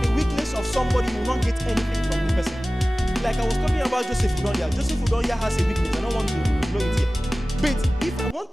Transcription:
<<
  \new Staff \with { instrumentName = "Alto saxophone" } { \time 4/4 \key g \major \tempo 4 = 173 g'4 a'4 fis'2 | e'2.~ e'8 fis'8~ | fis'4 g'8 fis'2~ fis'8~ | fis'2 r4. a'8~ |
a'4 g'4 fis'4 r8 b'8~ | b'8 r2. a'8 | }
  \new Staff \with { instrumentName = "Ambient pad" } { \time 4/4 \key g \major r1 | r1 | r1 | r1 |
<g b a'>1~ | <g b a'>2.~ <g b a'>8 r8 | }
  \new Staff \with { instrumentName = "Detuned saw bass" } { \clef bass \time 4/4 \key g \major a,,2 e,,4 b,,4 | r8 g,,2~ g,,16 r16 b,,4 | r8 d,,4. fis,,8. r4 d,,16~ | d,,8 c,4. fis,,8 d,,4 fis,,8 |
g,,2 d,4 a,,4 | r8 d,,2~ d,,16 r16 c,4 | }
  \new DrumStaff \with { instrumentName = "Drums" } \drummode { \time 4/4 <hh bd>8 <hh bd>16 hh16 <hh sn>8 hh16 hh16 hh8 <hh bd>8 <hh sn>8 hh8 | <hh bd>8 hh16 hh16 <hh sn>8 hh16 hh16 hh8 <hh bd>8 <hh sn>8 hh8 | <hh bd>8 <hh bd>16 hh16 <hh sn>8 hh16 hh16 hh8 <hh bd>8 <hh sn>8 hh8 | <hh bd>16 hh16 hh16 hh16 <hh sn>8 <hh bd>16 hh16 hh8 <hh bd>8 <hh sn>8 hh16 hh16 |
<hh bd>8 <hh bd>16 hh16 <hh sn>8 hh16 hh16 hh8 <hh bd>8 <hh sn>8 hh8 | <hh bd>8 hh16 hh16 <hh sn>8 hh16 hh16 hh8 <hh bd>8 <hh sn>8 hh8 | }
>>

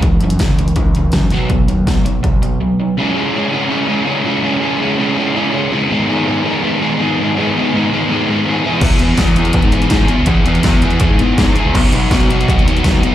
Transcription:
<<
  \new Staff \with { instrumentName = "Overdriven electric guitar" } { \clef bass \time 4/4 \key cis \minor \tempo 4 = 164 <cis e>8 <cis e>8 <cis e>8 <cis e>8 <cis e>8 <cis e>8 <cis e>8 <b, fis b>8 | <b, fis>8 <b, fis>8 <b, fis>8 <b, fis>8 <b, fis>8 <b, fis>8 <b, fis>8 <b, fis>8 | <cis gis cis' e' gis'>8 <cis gis cis' e' gis'>8 <cis gis cis' e' gis'>8 <cis gis cis' e' gis'>8 <cis gis cis' e' gis'>8 <cis gis cis' e' gis'>8 <cis gis cis' e' gis'>8 <cis gis cis' e' gis'>8 | <cis gis cis' e' gis'>8 <cis gis cis' e' gis'>8 <cis gis cis' e' gis'>8 <cis gis cis' e' gis'>8 <cis gis cis' e' gis'>8 <cis gis cis' e' gis'>8 <cis gis cis' e' gis'>8 <cis gis cis' e' gis'>8 |
<gis, dis gis b dis' gis'>8 <gis, dis gis b dis' gis'>8 <gis, dis gis b dis' gis'>8 <gis, dis gis b dis' gis'>8 <gis, dis gis b dis' gis'>8 <gis, dis gis b dis' gis'>8 <gis, dis gis b dis' gis'>8 <gis, dis gis b dis' gis'>8 | <gis, dis gis b dis' gis'>8 <gis, dis gis b dis' gis'>8 <gis, dis gis b dis' gis'>8 <gis, dis gis b dis' gis'>8 <gis, dis gis b dis' gis'>8 <gis, dis gis b dis' gis'>8 <gis, dis gis b dis' gis'>8 <e, b, e b e' gis'>8 | <e, b, e b e' gis'>8 <e, b, e b e' gis'>8 <e, b, e b e' gis'>8 <e, b, e b e' gis'>8 <e, b, e b e' gis'>8 <e, b, e b e' gis'>8 <e, b, e b e' gis'>8 <e, b, e b e' gis'>8 | <e, b, e b e' gis'>8 <e, b, e b e' gis'>8 <e, b, e b e' gis'>8 <e, b, e b e' gis'>8 <e, b, e b e' gis'>8 <e, b, e b e' gis'>8 <e, b, e b e' gis'>8 <e, b, e b e' gis'>8 |
<b, fis b dis' fis'>8 <b, fis b dis' fis'>8 <b, fis b dis' fis'>8 <b, fis b dis' fis'>8 <b, fis b dis' fis'>8 <b, fis b dis' fis'>8 <b, fis b dis' fis'>8 <b, fis b dis' fis'>8 | }
  \new Staff \with { instrumentName = "Fingered electric bass" } { \clef bass \time 4/4 \key cis \minor cis,8 fis,8 r16 cis,8. cis,4 fis,8 b,,8~ | b,,8 dis,8 r16 b,,8. b,,4 r4 | r1 | r1 |
r1 | r1 | e,16 r16 e,8 e,4~ e,16 gis,8. gis,8 r16 cis,16 | e,16 r16 e,8 e,4~ e,16 gis,8. gis,8 r16 cis,16 |
b,,16 r16 b,,8 b,,4~ b,,16 dis,8. dis,8 r16 gis,,16 | }
  \new DrumStaff \with { instrumentName = "Drums" } \drummode { \time 4/4 <hh bd>8 hh16 hh16 <hh bd sn>8 hh16 hh16 <hh bd>8 hh8 <hh bd sn>8 <hh sn>8 | <hh bd>8 hh8 <hh bd sn>8 hh8 <hh bd>8 hh8 r4 | r4 r4 r4 r4 | r4 r4 r4 r4 |
r4 r4 r4 r4 | r4 r4 r4 r4 | <cymc bd>8 hh8 <hh bd sn>16 hh16 hh16 hh16 <hh bd>16 hh16 hh16 hh16 <hh bd sn>8 hh8 | <hh bd>8 hh16 hh16 <hh bd sn>8 hh16 hh16 <hh bd>8 hh8 <hh bd sn>8 hh8 |
<cymc bd>8 hh8 <hh bd sn>16 hh16 hh16 hh16 <hh bd>16 hh16 hh16 hh16 <hh bd sn>8 hh8 | }
>>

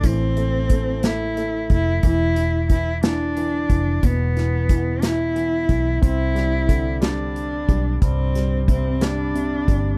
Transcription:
<<
  \new Staff \with { instrumentName = "Cello" } { \time 6/8 \key e \phrygian \tempo 4. = 60 c'4. e'4 e'8 | e'4 e'8 d'4. | b4. e'4. | e'4. d'4. |
c'4 c'8 d'4. | }
  \new Staff \with { instrumentName = "Grand piano" } { \clef bass \time 6/8 \key e \phrygian <e a>8 a8 a8 a8 a8 a8 | e8 e8 e8 e8 e8 e8 | b,8 e8 e8 e8 e8 e8 | c'8 g8 d8 g4 g8 |
g,8 g8 c8 g8 c8 g8 | }
  \new Staff \with { instrumentName = "Fingered electric bass" } { \clef bass \time 6/8 \key e \phrygian a,,2~ a,,8 f,,8 | e,,2~ e,,8 f,,8 | e,,2~ e,,8 b,,8 | c,2~ c,8 b,,8 |
c,2~ c,8 g,,8 | }
  \new DrumStaff \with { instrumentName = "Drums" } \drummode { \time 6/8 <hh bd>8 hh8 <hh bd>8 <hh sn>8 hh8 <hh bd>8 | <hh bd>8 hh8 <hh bd>8 <hh sn>8 hh8 <hh bd>8 | <hh bd>8 <hh sn>8 <hh bd>8 <hh sn>8 hh8 <hh bd>8 | <hh bd>8 <hh sn>8 <hh bd>8 <hh sn>8 hh8 <hh bd>8 |
<hh bd>8 <hh sn>8 <hh bd>8 <hh sn>8 hh8 <hh bd>8 | }
>>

